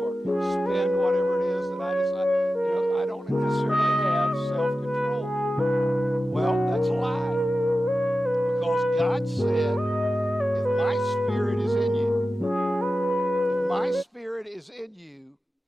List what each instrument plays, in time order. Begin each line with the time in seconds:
Already playing: tine electric piano G#3 B3 D#4 F#4 G#4
0.25 tine electric piano F#3 C#4 F4 G#4 C#5, soft synth lead G#4
0.65 soft synth lead B4
1.79 soft synth lead C#5
2.17 soft synth lead C#5
2.55 soft synth lead A#4
3.28 tine electric piano C#3 G#3 B3 D#4 F#4 G#4, soft synth lead A#4
3.69 soft synth lead D#5
4.33 soft synth lead C#5
4.58 soft synth lead B4
4.83 soft synth lead B4
5.21 soft synth lead G#4
5.57 tine electric piano C3 G3 D4 E4 B4, soft synth lead B4
6.32 tine electric piano B2 F#3 C#4 D#4 A4, soft synth lead F#4
6.42 tine electric piano C#5
6.73 soft synth lead A#4
7.87 soft synth lead C#5
8.25 soft synth lead B4
8.63 soft synth lead B4
8.99 tine electric piano B2 F#3 C#4 D#4 B4
9.36 tine electric piano G#2 G#3 B3 F#4 G#4, soft synth lead A#4
9.77 soft synth lead D#5
10.40 soft synth lead C#5
10.65 soft synth lead B4
10.91 soft synth lead B4
11.27 tine electric piano G#2 G#3 A#3 F#4 A#4, soft synth lead G#4
11.35 tine electric piano B3
11.66 soft synth lead A#4
12.40 tine electric piano F#3 C#4 F4 G#4 C#5, soft synth lead G#4
12.81 soft synth lead B4
13.94 soft synth lead C#5